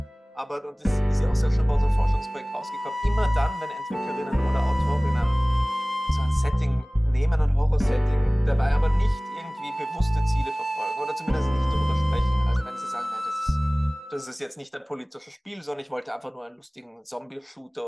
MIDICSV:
0, 0, Header, 1, 4, 480
1, 0, Start_track
1, 0, Key_signature, 1, "major"
1, 0, Tempo, 869565
1, 480, Time_signature, 4, 2, 24, 8
1, 7879, End_track
2, 0, Start_track
2, 0, Title_t, "Flute"
2, 0, Program_c, 0, 73
2, 965, Note_on_c, 0, 81, 85
2, 1445, Note_on_c, 0, 83, 98
2, 1454, Note_off_c, 0, 81, 0
2, 2163, Note_off_c, 0, 83, 0
2, 2169, Note_on_c, 0, 81, 85
2, 2361, Note_off_c, 0, 81, 0
2, 2378, Note_on_c, 0, 82, 72
2, 2410, Note_on_c, 0, 83, 99
2, 2418, Note_off_c, 0, 82, 0
2, 2888, Note_on_c, 0, 84, 103
2, 2897, Note_off_c, 0, 83, 0
2, 3845, Note_off_c, 0, 84, 0
2, 4805, Note_on_c, 0, 83, 81
2, 5285, Note_on_c, 0, 81, 77
2, 5294, Note_off_c, 0, 83, 0
2, 5516, Note_off_c, 0, 81, 0
2, 5519, Note_on_c, 0, 81, 101
2, 6240, Note_on_c, 0, 84, 103
2, 6248, Note_off_c, 0, 81, 0
2, 6934, Note_on_c, 0, 90, 72
2, 6943, Note_off_c, 0, 84, 0
2, 6961, Note_on_c, 0, 88, 104
2, 6969, Note_off_c, 0, 90, 0
2, 7879, Note_off_c, 0, 88, 0
2, 7879, End_track
3, 0, Start_track
3, 0, Title_t, "Grand piano"
3, 0, Program_c, 1, 0
3, 0, Control_c, 1, 64, 127
3, 0, Note_on_c, 1, 55, 66
3, 0, Note_on_c, 1, 60, 56
3, 0, Note_on_c, 1, 64, 59
3, 0, Note_on_c, 1, 71, 69
3, 451, Note_off_c, 1, 55, 0
3, 457, Note_off_c, 1, 60, 0
3, 468, Note_off_c, 1, 71, 0
3, 469, Note_on_c, 1, 55, 77
3, 478, Note_on_c, 1, 59, 71
3, 480, Note_off_c, 1, 64, 0
3, 488, Control_c, 1, 64, 0
3, 490, Note_on_c, 1, 66, 72
3, 501, Note_on_c, 1, 69, 81
3, 588, Control_c, 1, 64, 127
3, 2133, Note_off_c, 1, 55, 0
3, 2138, Note_off_c, 1, 59, 0
3, 2144, Note_off_c, 1, 66, 0
3, 2149, Note_off_c, 1, 69, 0
3, 2154, Note_on_c, 1, 55, 48
3, 2160, Note_on_c, 1, 59, 45
3, 2166, Note_on_c, 1, 66, 43
3, 2171, Note_on_c, 1, 69, 54
3, 2380, Note_off_c, 1, 55, 0
3, 2388, Note_on_c, 1, 55, 67
3, 2397, Note_on_c, 1, 60, 56
3, 2400, Note_off_c, 1, 59, 0
3, 2403, Note_off_c, 1, 66, 0
3, 2406, Note_off_c, 1, 69, 0
3, 2407, Control_c, 1, 64, 0
3, 2409, Note_on_c, 1, 64, 58
3, 2421, Note_on_c, 1, 59, 69
3, 2498, Control_c, 1, 64, 127
3, 4292, Note_off_c, 1, 55, 0
3, 4297, Note_off_c, 1, 60, 0
3, 4303, Note_off_c, 1, 64, 0
3, 4307, Note_on_c, 1, 55, 76
3, 4309, Note_off_c, 1, 59, 0
3, 4317, Note_on_c, 1, 58, 59
3, 4328, Control_c, 1, 64, 0
3, 4328, Note_on_c, 1, 66, 69
3, 4340, Note_on_c, 1, 69, 84
3, 4353, Note_on_c, 1, 59, 71
3, 4363, Note_off_c, 1, 58, 0
3, 4438, Control_c, 1, 64, 127
3, 6211, Note_off_c, 1, 55, 0
3, 6221, Note_off_c, 1, 66, 0
3, 6224, Note_on_c, 1, 55, 66
3, 6227, Note_off_c, 1, 69, 0
3, 6234, Note_off_c, 1, 59, 0
3, 6235, Note_on_c, 1, 60, 56
3, 6246, Control_c, 1, 64, 0
3, 6246, Note_on_c, 1, 64, 60
3, 6258, Note_on_c, 1, 59, 71
3, 6344, Control_c, 1, 64, 127
3, 7879, Note_off_c, 1, 55, 0
3, 7879, Note_off_c, 1, 59, 0
3, 7879, Note_off_c, 1, 60, 0
3, 7879, Note_off_c, 1, 64, 0
3, 7879, End_track
4, 0, Start_track
4, 0, Title_t, "Fingered electric bass"
4, 0, Program_c, 2, 33
4, 479, Note_on_c, 2, 31, 96
4, 698, Note_off_c, 2, 31, 0
4, 724, Note_on_c, 2, 33, 87
4, 941, Note_off_c, 2, 33, 0
4, 960, Note_on_c, 2, 30, 80
4, 1179, Note_off_c, 2, 30, 0
4, 1681, Note_on_c, 2, 33, 87
4, 1900, Note_off_c, 2, 33, 0
4, 2398, Note_on_c, 2, 36, 93
4, 2618, Note_off_c, 2, 36, 0
4, 2642, Note_on_c, 2, 38, 82
4, 2860, Note_off_c, 2, 38, 0
4, 2882, Note_on_c, 2, 35, 81
4, 3100, Note_off_c, 2, 35, 0
4, 3362, Note_on_c, 2, 38, 86
4, 3495, Note_off_c, 2, 38, 0
4, 3510, Note_on_c, 2, 36, 84
4, 3594, Note_off_c, 2, 36, 0
4, 3603, Note_on_c, 2, 35, 89
4, 3736, Note_off_c, 2, 35, 0
4, 3837, Note_on_c, 2, 33, 83
4, 4058, Note_off_c, 2, 33, 0
4, 4078, Note_on_c, 2, 30, 82
4, 4298, Note_off_c, 2, 30, 0
4, 4322, Note_on_c, 2, 31, 94
4, 4540, Note_off_c, 2, 31, 0
4, 4562, Note_on_c, 2, 33, 87
4, 4780, Note_off_c, 2, 33, 0
4, 4804, Note_on_c, 2, 30, 80
4, 5021, Note_off_c, 2, 30, 0
4, 5520, Note_on_c, 2, 33, 86
4, 5739, Note_off_c, 2, 33, 0
4, 6241, Note_on_c, 2, 36, 105
4, 6459, Note_off_c, 2, 36, 0
4, 6483, Note_on_c, 2, 38, 91
4, 6700, Note_off_c, 2, 38, 0
4, 6724, Note_on_c, 2, 35, 84
4, 6941, Note_off_c, 2, 35, 0
4, 7443, Note_on_c, 2, 38, 86
4, 7660, Note_off_c, 2, 38, 0
4, 7879, End_track
0, 0, End_of_file